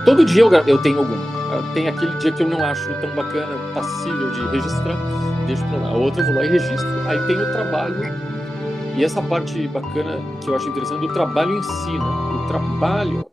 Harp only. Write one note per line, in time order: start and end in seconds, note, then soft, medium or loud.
0.00 0.77 A2 medium
0.00 0.77 E3 medium
0.00 1.03 A3 medium
0.00 0.92 E4 medium
0.10 3.10 C4 medium
0.71 2.63 D3 medium
1.03 4.36 A3 medium
1.34 3.80 D4 soft
1.95 2.64 F#4 medium
2.58 4.45 G2 medium
2.89 4.45 D3 soft
3.19 6.24 B3 medium
3.80 6.60 D4 medium
4.40 6.24 E2 medium
4.70 6.24 B2 medium
5.01 6.24 E3 medium
5.31 6.76 A5 medium
5.60 6.24 G3 medium
5.60 7.16 G5 medium
5.74 7.47 E5 medium
5.90 7.74 D5 medium
6.18 8.02 C3 medium
6.48 8.02 G3 medium
6.79 9.40 E4 medium
7.38 8.56 G4 medium
7.97 9.20 D3 medium
8.27 9.53 A3 soft
8.57 10.92 G4 medium
9.21 9.89 D3 medium
9.53 12.86 A3 soft
9.85 11.74 G2 medium
10.16 11.74 D3 soft
10.47 11.07 G3 medium
10.78 13.17 B3 soft
11.08 11.74 G3 medium
11.39 13.23 D4 medium
11.68 13.23 E2 medium
11.98 13.23 B2 medium
12.29 12.86 E3 medium
12.58 13.23 G3 soft
12.88 13.23 E3 medium
13.18 13.23 B3 soft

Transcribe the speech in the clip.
todo dia eu, eu, tenho alguma. Ah, tem aquele dia que eu não acho tão bacana, passível de registrar, deixo para lá. A outra eu vou lá e registro. Aí tem o trabalho e essa parte bacana que eu acho interessante do trabalho em si, né? O trabalho,